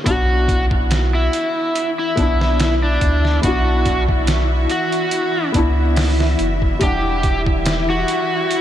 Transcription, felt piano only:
0.04 B3 D4
0.10 F#4
2.16 B3 D4
2.22 E4
3.42 B3 D4
3.47 F#4
5.52 B3 D4
5.58 E4
6.79 G3 D4
6.85 F#5

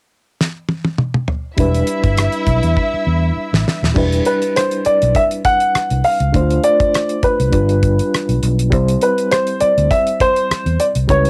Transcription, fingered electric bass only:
1.58 E1
2.04 G1
2.47 B1
2.63 E2
2.94 muted fingered electric bass stroke
3.07 E2
3.37 muted fingered electric bass stroke
3.53 A1
3.83 D#1
3.96 E1
4.86 muted fingered electric bass stroke
5.03 B1
5.75 muted fingered electric bass stroke
5.91 C2
6.20 C#2
6.34 D2
7.23 muted fingered electric bass stroke
7.40 C2
7.54 G1
8.29 B1
8.43 B1
8.73 C2
9.62 muted fingered electric bass stroke
9.78 D2
10.51 muted fingered electric bass stroke
10.66 E2
10.96 C2
11.10 C#2

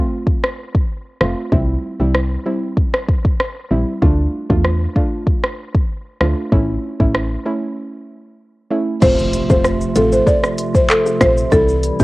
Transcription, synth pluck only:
1.21 A3 C4 F4
1.52 G3 C4 E4
2.00 G3 C4 E4
2.45 G3 C4 E4
3.71 G3 C4 E4
4.02 A3 D4 F4
4.50 A3 D4 F4
4.96 A3 D4 F4
6.21 A3 D4 F4
6.52 A3 C#4 E4
7.00 A3 C#4 E4
7.46 A3 C#4 E4
8.71 A3 C#4 E4
9.02 A3 C4 F4
9.50 A3 C4 F4
9.96 A3 C4 F4
11.21 A3 C4 F4
11.52 G3 C4 E4
12.00 G3 C4

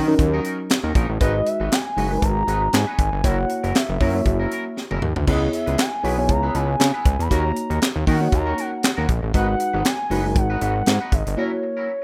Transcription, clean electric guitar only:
Already playing: F#3
0.08 muted clean electric guitar stroke
0.19 muted clean electric guitar stroke
0.33 F#3 C#4 D#4 A#4
0.44 F#3 C#4 D#4 A#4
0.59 muted clean electric guitar stroke
0.70 muted clean electric guitar stroke
0.84 F#3 C#4 D#4 A#4
0.95 F#3 C#4 D#4 A#4
1.09 muted clean electric guitar stroke
1.20 G#3 D#4 F#4 B4
1.35 muted clean electric guitar stroke
1.46 muted clean electric guitar stroke
1.60 G#3 D#4 F#4 B4
1.85 muted clean electric guitar stroke
1.97 G#3 D#4 F#4 B4
2.11 muted clean electric guitar stroke
2.22 muted clean electric guitar stroke
2.37 muted clean electric guitar stroke
2.47 G#3 D#4 F#4 B4
2.62 muted clean electric guitar stroke
2.73 muted clean electric guitar stroke
2.87 G#3 D#4 F#4 B4
2.98 muted clean electric guitar stroke
3.13 muted clean electric guitar stroke
3.24 F#3 C#4 E4 A#4
3.38 muted clean electric guitar stroke
3.49 muted clean electric guitar stroke
3.63 F#3 C#4 E4 A#4
3.89 muted clean electric guitar stroke
4.00 F#3 C#4 E4 A#4
4.15 muted clean electric guitar stroke
4.26 muted clean electric guitar stroke
4.40 F#3 C#4 E4 A#4
4.51 F#3 C#4 E4 A#4
4.66 muted clean electric guitar stroke
4.77 muted clean electric guitar stroke
4.91 F#3 C#4 E4 A#4
5.02 muted clean electric guitar stroke
5.16 muted clean electric guitar stroke
5.27 B3 E4 G#4 B4
5.42 muted clean electric guitar stroke
5.53 muted clean electric guitar stroke
5.66 B3 E4 G#4 B4
5.92 muted clean electric guitar stroke
6.04 B3 E4 G#4 B4
6.18 muted clean electric guitar stroke
6.29 muted clean electric guitar stroke
6.43 B3 E4 G#4 B4
6.54 B3 E4 G#4 B4
6.69 muted clean electric guitar stroke
6.94 B3 E4 G#4 B4
7.05 muted clean electric guitar stroke
7.20 muted clean electric guitar stroke
7.30 A#3 C#4 F#4 A#4
7.45 muted clean electric guitar stroke
7.56 muted clean electric guitar stroke
7.70 A#3 C#4 F#4 A#4
7.95 muted clean electric guitar stroke
8.06 A#3 C#4 F#4 A#4
8.21 muted clean electric guitar stroke
8.32 muted clean electric guitar stroke
8.46 A#3 C#4 F#4 A#4
8.58 A#3 C#4 F#4 A#4
8.72 muted clean electric guitar stroke
8.83 muted clean electric guitar stroke
8.97 A#3 C#4 F#4 A#4
9.08 muted clean electric guitar stroke
9.23 muted clean electric guitar stroke
9.34 G#3 D#4 F#4 B4
9.48 muted clean electric guitar stroke
9.59 muted clean electric guitar stroke
9.73 G#3 D#4 F#4 B4
9.99 muted clean electric guitar stroke
10.10 G#3 D#4 F#4 B4
10.24 muted clean electric guitar stroke
10.35 muted clean electric guitar stroke
10.50 G#3 D#4 F#4 B4
10.61 G#3 D#4 F#4 B4
10.75 muted clean electric guitar stroke
10.86 muted clean electric guitar stroke
11.00 G#3 D#4 F#4 B4
11.12 muted clean electric guitar stroke
11.26 muted clean electric guitar stroke
11.37 F#3 C#4 E4 A#4
11.52 muted clean electric guitar stroke
11.63 muted clean electric guitar stroke
11.77 F#3 C#4 E4 A#4

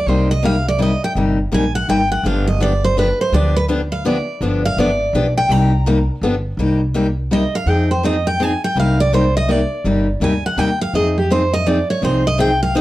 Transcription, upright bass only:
0.07 C2
1.15 G1
1.52 A#1
1.88 G#1
2.23 G1
3.32 D2
4.41 G1
4.77 G#1
5.13 B1
5.49 C2
6.21 G1
6.57 C2
7.66 F2
8.76 C2
9.84 G1
10.20 D2
10.57 D#2
10.93 F2
12.02 C2

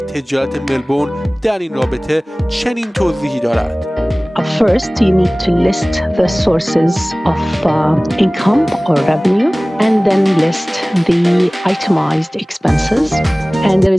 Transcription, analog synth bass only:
3.53 D#2
3.97 A#1
4.39 D#3
4.96 D#2
5.25 C2
5.40 A#1
5.82 D#2
6.26 A#1
6.68 D#3
7.25 D#2
7.54 C2
7.69 A#1
7.82 D#2
8.54 D2
8.96 D#3
9.53 D#2
9.82 F2
9.97 D2
10.39 D#2
10.83 D2
11.25 D#3
11.82 D#2
12.68 D#2
12.97 D#3
13.12 D#2

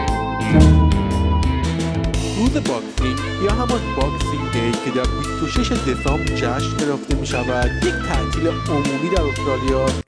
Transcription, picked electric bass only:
0.08 A1
0.40 A1
0.92 G1
1.43 C2
1.62 E2
2.14 A1
2.46 A1
2.65 muted picked electric bass stroke
2.97 G1
3.49 C2
4.01 D2
4.20 A1
4.53 A1
5.04 G1
5.56 C2
6.07 D2
6.27 A1
6.58 A1
7.11 G1
7.62 C2
8.14 D2
8.33 A1
8.64 A1
8.84 muted picked electric bass stroke
9.16 G1
9.68 C2
9.88 E2

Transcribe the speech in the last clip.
روز باکسینگ یا همان Boxing Day که در 26 دسامبر جشن گرفته می شود یک تعطیل عمومی در استرالیا است